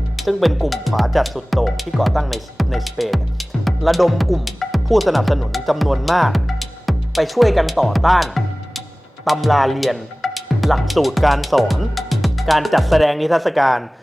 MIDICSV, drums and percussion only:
0, 0, Header, 1, 2, 480
1, 0, Start_track
1, 0, Tempo, 535714
1, 1848, Time_signature, 4, 2, 24, 8
1, 11658, End_track
2, 0, Start_track
2, 0, Title_t, "Drums"
2, 168, Note_on_c, 9, 42, 86
2, 257, Note_off_c, 9, 42, 0
2, 408, Note_on_c, 9, 36, 113
2, 497, Note_off_c, 9, 36, 0
2, 648, Note_on_c, 9, 42, 72
2, 648, Note_on_c, 9, 77, 44
2, 737, Note_off_c, 9, 42, 0
2, 737, Note_off_c, 9, 77, 0
2, 775, Note_on_c, 9, 42, 34
2, 775, Note_on_c, 9, 45, 79
2, 864, Note_off_c, 9, 45, 0
2, 865, Note_off_c, 9, 42, 0
2, 888, Note_on_c, 9, 36, 126
2, 977, Note_off_c, 9, 36, 0
2, 1128, Note_on_c, 9, 42, 85
2, 1217, Note_off_c, 9, 42, 0
2, 1368, Note_on_c, 9, 36, 126
2, 1457, Note_off_c, 9, 36, 0
2, 1495, Note_on_c, 9, 77, 44
2, 1584, Note_off_c, 9, 77, 0
2, 1608, Note_on_c, 9, 42, 72
2, 1697, Note_off_c, 9, 42, 0
2, 1735, Note_on_c, 9, 45, 86
2, 1824, Note_off_c, 9, 45, 0
2, 1848, Note_on_c, 9, 36, 116
2, 1937, Note_off_c, 9, 36, 0
2, 2088, Note_on_c, 9, 42, 85
2, 2177, Note_off_c, 9, 42, 0
2, 2328, Note_on_c, 9, 36, 112
2, 2417, Note_off_c, 9, 36, 0
2, 2455, Note_on_c, 9, 77, 43
2, 2545, Note_off_c, 9, 77, 0
2, 2568, Note_on_c, 9, 42, 68
2, 2657, Note_off_c, 9, 42, 0
2, 2695, Note_on_c, 9, 42, 32
2, 2785, Note_off_c, 9, 42, 0
2, 2808, Note_on_c, 9, 36, 124
2, 2897, Note_off_c, 9, 36, 0
2, 3048, Note_on_c, 9, 42, 82
2, 3137, Note_off_c, 9, 42, 0
2, 3175, Note_on_c, 9, 45, 75
2, 3265, Note_off_c, 9, 45, 0
2, 3287, Note_on_c, 9, 77, 44
2, 3288, Note_on_c, 9, 36, 120
2, 3377, Note_off_c, 9, 36, 0
2, 3377, Note_off_c, 9, 77, 0
2, 3528, Note_on_c, 9, 42, 74
2, 3617, Note_off_c, 9, 42, 0
2, 3655, Note_on_c, 9, 45, 84
2, 3745, Note_off_c, 9, 45, 0
2, 3768, Note_on_c, 9, 36, 114
2, 3857, Note_off_c, 9, 36, 0
2, 4008, Note_on_c, 9, 42, 81
2, 4097, Note_off_c, 9, 42, 0
2, 4135, Note_on_c, 9, 77, 46
2, 4225, Note_off_c, 9, 77, 0
2, 4248, Note_on_c, 9, 36, 114
2, 4337, Note_off_c, 9, 36, 0
2, 4488, Note_on_c, 9, 42, 63
2, 4577, Note_off_c, 9, 42, 0
2, 4615, Note_on_c, 9, 42, 31
2, 4615, Note_on_c, 9, 45, 80
2, 4705, Note_off_c, 9, 42, 0
2, 4705, Note_off_c, 9, 45, 0
2, 4728, Note_on_c, 9, 36, 114
2, 4817, Note_off_c, 9, 36, 0
2, 4968, Note_on_c, 9, 42, 81
2, 4968, Note_on_c, 9, 77, 42
2, 5057, Note_off_c, 9, 42, 0
2, 5057, Note_off_c, 9, 77, 0
2, 5208, Note_on_c, 9, 36, 116
2, 5297, Note_off_c, 9, 36, 0
2, 5448, Note_on_c, 9, 42, 68
2, 5537, Note_off_c, 9, 42, 0
2, 5575, Note_on_c, 9, 45, 86
2, 5664, Note_off_c, 9, 45, 0
2, 5688, Note_on_c, 9, 36, 117
2, 5777, Note_off_c, 9, 36, 0
2, 5815, Note_on_c, 9, 77, 41
2, 5905, Note_off_c, 9, 77, 0
2, 5928, Note_on_c, 9, 42, 85
2, 6017, Note_off_c, 9, 42, 0
2, 6168, Note_on_c, 9, 36, 103
2, 6257, Note_off_c, 9, 36, 0
2, 6408, Note_on_c, 9, 42, 66
2, 6497, Note_off_c, 9, 42, 0
2, 6535, Note_on_c, 9, 42, 30
2, 6625, Note_off_c, 9, 42, 0
2, 6647, Note_on_c, 9, 77, 42
2, 6648, Note_on_c, 9, 36, 123
2, 6737, Note_off_c, 9, 36, 0
2, 6737, Note_off_c, 9, 77, 0
2, 6888, Note_on_c, 9, 42, 76
2, 6977, Note_off_c, 9, 42, 0
2, 7015, Note_on_c, 9, 45, 75
2, 7104, Note_off_c, 9, 45, 0
2, 7128, Note_on_c, 9, 36, 120
2, 7217, Note_off_c, 9, 36, 0
2, 7368, Note_on_c, 9, 42, 68
2, 7457, Note_off_c, 9, 42, 0
2, 7495, Note_on_c, 9, 45, 88
2, 7495, Note_on_c, 9, 77, 42
2, 7584, Note_off_c, 9, 45, 0
2, 7584, Note_off_c, 9, 77, 0
2, 7848, Note_on_c, 9, 42, 82
2, 7937, Note_off_c, 9, 42, 0
2, 8327, Note_on_c, 9, 77, 43
2, 8328, Note_on_c, 9, 42, 67
2, 8417, Note_off_c, 9, 42, 0
2, 8417, Note_off_c, 9, 77, 0
2, 8455, Note_on_c, 9, 42, 32
2, 8455, Note_on_c, 9, 45, 84
2, 8545, Note_off_c, 9, 42, 0
2, 8545, Note_off_c, 9, 45, 0
2, 8808, Note_on_c, 9, 42, 83
2, 8897, Note_off_c, 9, 42, 0
2, 9175, Note_on_c, 9, 77, 43
2, 9265, Note_off_c, 9, 77, 0
2, 9288, Note_on_c, 9, 42, 67
2, 9377, Note_off_c, 9, 42, 0
2, 9415, Note_on_c, 9, 45, 92
2, 9505, Note_off_c, 9, 45, 0
2, 9528, Note_on_c, 9, 36, 124
2, 9528, Note_on_c, 9, 42, 50
2, 9617, Note_off_c, 9, 36, 0
2, 9618, Note_off_c, 9, 42, 0
2, 9655, Note_on_c, 9, 45, 99
2, 9655, Note_on_c, 9, 77, 44
2, 9744, Note_off_c, 9, 45, 0
2, 9744, Note_off_c, 9, 77, 0
2, 9768, Note_on_c, 9, 42, 82
2, 9857, Note_off_c, 9, 42, 0
2, 9895, Note_on_c, 9, 42, 40
2, 9985, Note_off_c, 9, 42, 0
2, 10008, Note_on_c, 9, 36, 112
2, 10008, Note_on_c, 9, 42, 53
2, 10008, Note_on_c, 9, 77, 43
2, 10097, Note_off_c, 9, 36, 0
2, 10097, Note_off_c, 9, 42, 0
2, 10097, Note_off_c, 9, 77, 0
2, 10135, Note_on_c, 9, 42, 29
2, 10225, Note_off_c, 9, 42, 0
2, 10248, Note_on_c, 9, 42, 68
2, 10337, Note_off_c, 9, 42, 0
2, 10375, Note_on_c, 9, 37, 81
2, 10375, Note_on_c, 9, 42, 42
2, 10375, Note_on_c, 9, 45, 101
2, 10375, Note_on_c, 9, 77, 47
2, 10464, Note_off_c, 9, 37, 0
2, 10464, Note_off_c, 9, 42, 0
2, 10464, Note_off_c, 9, 45, 0
2, 10464, Note_off_c, 9, 77, 0
2, 10487, Note_on_c, 9, 42, 53
2, 10488, Note_on_c, 9, 36, 122
2, 10577, Note_off_c, 9, 36, 0
2, 10577, Note_off_c, 9, 42, 0
2, 10727, Note_on_c, 9, 42, 82
2, 10727, Note_on_c, 9, 77, 45
2, 10817, Note_off_c, 9, 42, 0
2, 10817, Note_off_c, 9, 77, 0
2, 10855, Note_on_c, 9, 42, 42
2, 10855, Note_on_c, 9, 45, 103
2, 10944, Note_off_c, 9, 42, 0
2, 10945, Note_off_c, 9, 45, 0
2, 10967, Note_on_c, 9, 42, 53
2, 10968, Note_on_c, 9, 36, 124
2, 11057, Note_off_c, 9, 36, 0
2, 11057, Note_off_c, 9, 42, 0
2, 11095, Note_on_c, 9, 42, 30
2, 11095, Note_on_c, 9, 77, 43
2, 11185, Note_off_c, 9, 42, 0
2, 11185, Note_off_c, 9, 77, 0
2, 11208, Note_on_c, 9, 42, 73
2, 11297, Note_off_c, 9, 42, 0
2, 11335, Note_on_c, 9, 37, 67
2, 11335, Note_on_c, 9, 42, 42
2, 11425, Note_off_c, 9, 37, 0
2, 11425, Note_off_c, 9, 42, 0
2, 11448, Note_on_c, 9, 36, 127
2, 11448, Note_on_c, 9, 42, 51
2, 11448, Note_on_c, 9, 77, 45
2, 11537, Note_off_c, 9, 36, 0
2, 11537, Note_off_c, 9, 42, 0
2, 11538, Note_off_c, 9, 77, 0
2, 11575, Note_on_c, 9, 42, 29
2, 11575, Note_on_c, 9, 45, 90
2, 11658, Note_off_c, 9, 42, 0
2, 11658, Note_off_c, 9, 45, 0
2, 11658, End_track
0, 0, End_of_file